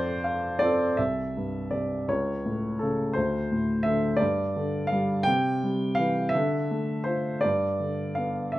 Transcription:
Already playing: F2 C4 F4 A4 C5 D5 F5
0.24 F5
0.59 C4 F4 A4 D5
0.97 C2 E5
1.37 G2
1.71 C3 D5
2.08 C#2 C#5
2.46 A2
2.79 C#3 A4
3.13 D2 C5
3.52 A2
3.83 D3 E5
4.17 G2 D5
4.56 D3
4.87 F5
4.92 G3
5.23 C3 G5
5.63 G3
5.95 F5
5.99 E3
6.29 E5
6.35 D3
6.71 A3
7.04 F4 C5
7.41 G2 D5
7.80 D3
8.15 B3 F5
8.52 D3 E5

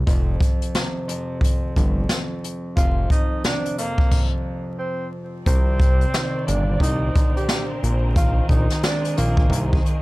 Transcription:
Already playing: C3
0.07 F1 F2, kick, closed hi-hat
0.40 kick, closed hi-hat
0.62 closed hi-hat
0.75 C3, snare, closed hi-hat
1.08 F2, closed hi-hat
1.41 F2, kick, closed hi-hat
1.76 G1 F2, kick, closed hi-hat
2.09 snare, closed hi-hat
2.44 closed hi-hat
2.76 F1 F2 F4, kick, closed hi-hat
3.10 D#4, kick, closed hi-hat
3.44 C3 D4, snare, closed hi-hat
3.66 closed hi-hat
3.78 F2 A#3, closed hi-hat
3.98 kick
4.11 kick, crash
4.79 C4
5.46 C2 C3 C4 A#4 C5 D5, kick, closed hi-hat
5.80 kick, closed hi-hat
6.01 closed hi-hat
6.13 D#3, snare, closed hi-hat
6.47 G1 A#2 D4, closed hi-hat
6.80 C2 D#4, kick, closed hi-hat
7.14 D3, kick, closed hi-hat
7.36 G4, closed hi-hat
7.49 snare, closed hi-hat
7.82 A#1 G#4, closed hi-hat
8.16 D#3 F4, kick, closed hi-hat
8.49 A#1 D#4, kick, closed hi-hat
8.70 snare, closed hi-hat
8.83 G#3 D4, snare, closed hi-hat
9.05 closed hi-hat
9.17 A#1 D#3 A#3, closed hi-hat
9.37 kick
9.50 C2 D#3, kick, closed hi-hat
9.73 kick
9.84 D#3, closed hi-hat

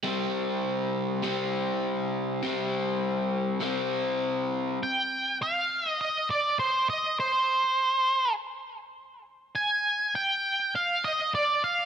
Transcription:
0.04 C3 G3 C4
1.22 C3 G3 C4
2.43 C3 G3 C4
3.61 C3 G3 C4
4.83 G5
5.42 F5
5.88 D#5
6.01 D#5
6.30 D5
6.59 C5
6.90 D#5
7.20 C5
9.55 G#5
10.15 G5
10.75 F5
11.04 D#5
11.35 D5
11.64 F5

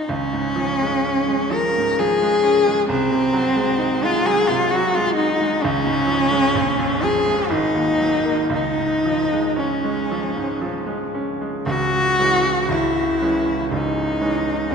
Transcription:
Already playing: D#4
0.09 C#2 C#4
0.33 G#2
0.56 F3
0.81 G#3
1.06 C#4
1.28 G#3
1.51 F3 A#4
1.77 G#2
1.99 F3 G#4
2.22 G#3
2.43 C#4
2.67 G#3
2.89 C2 C4
3.10 C3
3.33 F#3
3.56 G#3
3.78 D#4
4.03 G#3 F4
4.26 F#3 G#4
4.48 C3 F4
4.71 F#3 F#4
4.95 G#3 F4
5.16 D#4
5.41 G#3
5.62 C#2 C#4
5.86 G#2
6.07 F3
6.31 G#3
6.55 A#1
6.78 F2
7.03 F3 G#4
7.27 G#3
7.50 G#1 D#4
7.75 D#2
7.99 F#3
8.25 A#3
8.50 C#2 D#4
8.78 G#2
9.05 F3
9.32 G#3
9.56 C#4
9.84 G#3
10.11 F3
10.36 G#2
10.62 F3
10.86 G#3
11.15 C#4
11.41 G#3
11.66 C#1 C#2 F#4
12.19 E3 G#3 C#4
12.69 C#1 C#2 E4
13.21 E3 G#3 C#4
13.72 C#1 C#2 D#4
14.21 E3 G#3 C#4
14.70 E1 E2 C#4

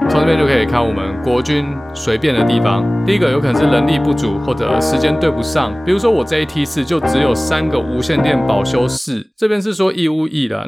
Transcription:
Already playing: G#5
0.01 D#3 C#4 F4
0.05 D#2 A#4 D#5
0.10 G4
2.37 A#1 A#2 D4 F4 A#4 F5
3.53 D2 D3 D4 G#4 A#4 D#5
3.64 F5
4.66 D#3 D#4 G4
4.71 D#2 A#4 G5
7.01 D#2 D#3 D#4 G4 C5
7.05 G5
8.16 C2 C3 E4 A#4 C5
8.20 F#5
8.27 G5

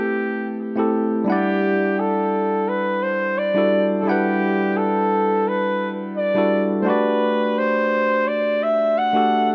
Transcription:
Already playing: A3 C4 E4 G4 B4
0.75 A3 C4 E4 G4 A4
1.24 G3 D4 E4
1.30 G4 D5 F#5
1.99 A4
2.69 B4
3.03 C5
3.38 D5
3.54 G3 D4 E4 F#4 A4
4.00 G3 A4
4.05 D4 E4 G4 F#5
4.11 B4
4.77 A4
5.48 B4
6.17 D5
6.34 G3 D4 E4 F#4 A4
6.81 A3 D4 C5
6.86 F#4 G4 B4 D5
7.58 C5
8.27 D5
8.63 E5
8.98 F#5
9.13 A3 D4 F#4 G4 A4

